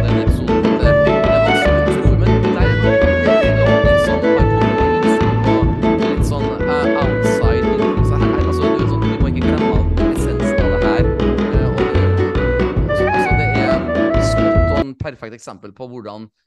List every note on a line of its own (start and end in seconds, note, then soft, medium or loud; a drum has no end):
0.00 0.11 A1 medium
0.08 0.20 A3 medium
0.08 0.20 C#4 medium
0.08 0.21 E4 medium
0.08 0.20 A4 medium
0.08 davul high medium
0.27 0.60 E2 medium
0.27 davul low medium
0.48 0.58 A3 medium
0.48 0.58 C#4 medium
0.48 0.58 E4 medium
0.48 0.59 A4 medium
0.48 davul high medium
0.63 0.74 A3 medium
0.63 0.74 C#4 medium
0.63 0.75 E4 medium
0.63 0.75 A4 medium
0.63 davul high medium
0.74 davul high soft
0.83 1.07 D2 medium
0.83 1.07 D5 medium
0.83 1.11 D5 medium
0.83 davul low medium
0.94 davul high soft
1.05 1.16 A3 medium
1.05 1.16 D4 medium
1.05 1.16 F#4 medium
1.05 1.17 A4 medium
1.05 1.23 E5 medium
1.05 davul high medium
1.09 1.25 E5 medium
1.16 davul high soft
1.23 1.49 A1 medium
1.23 1.47 E5 medium
1.23 1.50 E5 medium
1.23 davul high medium
1.38 davul high soft
1.46 1.57 A3 medium
1.46 1.57 D4 medium
1.46 1.57 F#4 medium
1.46 1.57 A4 medium
1.46 1.64 F#5 medium
1.46 1.67 F#5 loud
1.46 davul high medium
1.59 1.87 D5 medium
1.59 davul high soft
1.65 1.90 D2 medium
1.65 1.89 D5 medium
1.65 davul high medium
1.78 davul high soft
1.86 1.97 A3 medium
1.86 1.98 D4 medium
1.86 1.98 F#4 medium
1.86 1.98 A4 medium
1.86 davul high medium
2.05 2.39 A1 medium
2.05 davul low medium
2.26 2.36 A3 medium
2.26 2.36 D4 medium
2.26 2.36 F#4 medium
2.26 2.37 A4 medium
2.26 davul high medium
2.43 2.53 A3 medium
2.43 2.53 D4 medium
2.43 2.53 F#4 medium
2.43 2.54 A4 medium
2.43 davul high medium
2.53 davul high soft
2.60 2.86 A1 medium
2.60 2.88 B4 loud
2.60 davul low medium
2.64 2.91 B4 loud
2.73 davul high soft
2.82 2.93 A3 medium
2.82 2.94 C#4 medium
2.82 2.94 E4 medium
2.82 2.94 A4 medium
2.87 3.03 C#5 medium
2.87 3.05 C#5 medium
2.94 davul high soft
3.02 3.27 E2 medium
3.02 davul high medium
3.06 3.29 C#5 loud
3.06 3.31 C#5 medium
3.14 davul high soft
3.25 3.35 A3 medium
3.25 3.36 C#4 medium
3.25 3.36 E4 medium
3.25 3.36 A4 medium
3.25 3.43 E5 loud
3.25 davul high medium
3.30 3.50 E5 medium
3.35 davul high soft
3.41 3.68 A1 loud
3.41 3.68 C#5 loud
3.41 davul high medium
3.48 3.74 C#5 medium
3.55 davul high soft
3.66 3.77 A3 medium
3.66 3.77 C#4 medium
3.66 3.77 E4 medium
3.66 3.78 A4 medium
3.66 3.84 D5 loud
3.66 davul high medium
3.72 3.87 D5 medium
3.84 4.17 E2 medium
3.84 4.04 D5 loud
3.84 davul low medium
3.89 4.06 D5 medium
4.04 4.15 A3 medium
4.04 4.15 C#4 medium
4.04 4.16 E4 medium
4.04 4.16 A4 medium
4.04 4.14 C#5 medium
4.04 davul high medium
4.22 4.32 A3 medium
4.22 4.32 C#4 medium
4.22 4.33 E4 medium
4.22 4.33 A4 medium
4.22 4.39 B4 medium
4.22 4.40 B4 medium
4.31 davul high soft
4.37 4.64 A1 medium
4.37 5.83 A4 medium
4.37 davul low medium
4.50 davul high soft
4.60 4.72 A3 medium
4.60 4.72 C#4 medium
4.60 4.73 E4 medium
4.60 4.73 A4 medium
4.60 davul high medium
4.71 davul high soft
4.78 5.05 E2 loud
4.78 davul high medium
4.91 davul high soft
5.03 5.14 A3 medium
5.03 5.14 C#4 medium
5.03 5.15 E4 medium
5.03 5.15 A4 medium
5.03 davul high medium
5.13 davul high soft
5.21 5.47 A1 medium
5.21 davul high medium
5.21 davul low medium
5.44 5.56 A3 medium
5.44 5.56 C#4 medium
5.44 5.56 E4 medium
5.44 5.56 A4 medium
5.44 davul high medium
5.53 davul high soft
5.62 5.96 E2 medium
5.62 davul low medium
5.73 davul high soft
5.82 5.93 A3 medium
5.82 5.93 C#4 medium
5.82 5.94 E4 medium
5.82 5.94 A4 medium
5.82 davul high medium
5.98 6.09 A3 medium
5.98 6.10 C#4 medium
5.98 6.10 E4 medium
5.98 6.10 A4 medium
6.02 davul high medium
6.17 6.42 A1 medium
6.17 davul low medium
6.39 6.50 A3 medium
6.39 6.51 C#4 medium
6.39 6.51 E4 medium
6.39 6.51 A4 medium
6.44 davul high medium
6.53 davul high soft
6.58 6.84 E2 medium
6.58 6.86 B4 medium
6.58 davul high medium
6.81 6.92 A3 medium
6.81 6.93 C#4 medium
6.81 6.93 E4 medium
6.81 6.93 A4 medium
6.81 7.04 C#5 medium
6.81 davul high medium
6.95 davul high soft
7.01 7.26 A1 medium
7.01 7.43 B4 medium
7.01 davul high medium
7.01 davul low medium
7.14 davul high soft
7.23 7.34 A3 medium
7.23 7.34 C#4 medium
7.23 7.35 E4 soft
7.23 7.35 A4 medium
7.23 davul high medium
7.43 7.75 E2 medium
7.43 7.68 A4 medium
7.43 davul low medium
7.62 7.72 A3 medium
7.62 7.72 C#4 medium
7.62 7.73 E4 medium
7.62 7.73 A4 medium
7.62 davul high medium
7.66 7.84 G#4 medium
7.78 7.89 A3 medium
7.78 7.89 C#4 medium
7.78 7.89 E4 medium
7.78 8.88 F#4 medium
7.78 7.89 A4 medium
7.78 davul high medium
7.97 8.22 A1 medium
7.97 davul low medium
8.20 8.30 A3 medium
8.20 8.31 C#4 medium
8.20 8.31 E4 medium
8.20 8.32 A4 medium
8.20 davul high medium
8.32 davul high soft
8.38 8.63 E2 medium
8.38 davul high medium
8.61 8.72 A3 medium
8.61 8.72 C#4 medium
8.61 8.73 E4 medium
8.61 8.73 A4 medium
8.61 davul high medium
8.71 davul high soft
8.79 9.04 A1 medium
8.79 davul high medium
8.79 davul low medium
8.86 9.07 E4 medium
8.91 davul high soft
9.02 9.13 A3 medium
9.02 9.13 C#4 medium
9.02 9.14 E4 medium
9.02 9.14 A4 medium
9.02 davul high medium
9.20 9.53 E2 medium
9.20 davul low medium
9.42 9.52 A3 medium
9.42 9.52 C#4 medium
9.42 9.52 E4 medium
9.42 9.53 A4 medium
9.42 davul high medium
9.58 9.68 A3 medium
9.58 9.69 C#4 medium
9.58 9.69 E4 medium
9.58 9.70 A4 medium
9.58 davul high medium
9.73 10.00 E1 loud
9.73 davul low medium
9.97 10.09 G#3 medium
9.97 10.10 B3 medium
9.97 10.09 E4 medium
9.97 10.10 G#4 medium
9.97 davul high medium
10.07 davul high soft
10.15 10.42 B1 medium
10.15 davul high medium
10.20 10.45 G#4 medium
10.40 10.51 G#3 medium
10.40 10.51 B3 medium
10.40 10.51 E4 medium
10.40 10.52 G#4 medium
10.40 10.63 C#5 medium
10.40 davul high medium
10.50 davul high soft
10.58 10.83 E1 medium
10.58 11.01 B4 medium
10.58 davul high medium
10.58 davul low medium
10.70 davul high soft
10.81 10.92 G#3 medium
10.81 10.92 B3 medium
10.81 10.93 E4 medium
10.81 10.93 G#4 medium
10.81 davul high medium
10.99 11.33 B1 medium
10.99 davul low medium
11.03 11.15 A4 medium
11.15 11.24 A4 medium
11.20 11.30 G#3 medium
11.20 11.30 B3 medium
11.20 11.31 E4 medium
11.20 11.31 G#4 medium
11.20 11.39 G#4 medium
11.20 davul high medium
11.37 11.47 G#3 medium
11.37 11.47 B3 medium
11.37 11.47 E4 medium
11.37 11.48 G#4 medium
11.37 12.39 A4 medium
11.37 davul high medium
11.53 11.78 B1 medium
11.53 davul low medium
11.67 davul high soft
11.77 11.88 F#3 medium
11.77 11.88 B3 medium
11.77 11.89 D4 medium
11.77 11.89 F#4 medium
11.77 davul high medium
11.87 davul high soft
11.94 12.19 F#2 medium
11.94 davul high medium
12.07 davul high soft
12.17 12.28 F#3 medium
12.17 12.29 B3 medium
12.17 12.29 D4 medium
12.17 12.29 F#4 medium
12.35 12.60 B1 medium
12.35 12.61 B4 medium
12.35 davul high medium
12.35 davul low medium
12.48 davul high soft
12.59 12.70 F#3 medium
12.59 12.70 B3 medium
12.59 12.70 D4 medium
12.59 12.70 F#4 medium
12.59 davul high medium
12.70 davul high soft
12.76 13.09 F#2 medium
12.76 davul low medium
12.89 13.10 D5 medium
12.89 davul high soft
12.98 13.08 F#3 medium
12.98 13.08 B3 soft
12.98 13.08 D4 medium
12.98 13.09 F#4 medium
13.09 13.27 G#5 medium
13.14 13.24 F#3 medium
13.14 13.25 B3 medium
13.14 13.25 D4 medium
13.14 13.25 F#4 medium
13.14 davul high medium
13.26 13.65 F#5 medium
13.31 13.56 A1 medium
13.31 davul low medium
13.54 13.65 E3 medium
13.54 13.65 A3 medium
13.54 13.65 C#4 medium
13.54 13.65 E4 medium
13.54 davul high medium
13.64 13.76 E5 medium
13.64 davul high soft
13.71 13.97 E2 medium
13.71 davul high medium
13.88 14.11 D5 medium
13.95 14.06 E3 medium
13.95 14.06 A3 medium
13.95 14.06 C#4 medium
13.95 14.06 E4 medium
13.95 davul high medium
14.06 davul high soft
14.10 14.83 E5 medium
14.14 14.38 A1 medium
14.14 davul high medium
14.14 davul low medium
14.24 davul high soft
14.35 14.46 E3 medium
14.35 14.47 A3 medium
14.35 14.47 C#4 medium
14.35 14.47 E4 medium
14.35 davul high medium
14.54 14.83 E2 medium
14.54 davul low medium
14.75 14.83 E3 medium
14.75 14.83 A3 medium
14.75 14.83 C#4 medium
14.75 14.83 E4 medium
14.75 davul high medium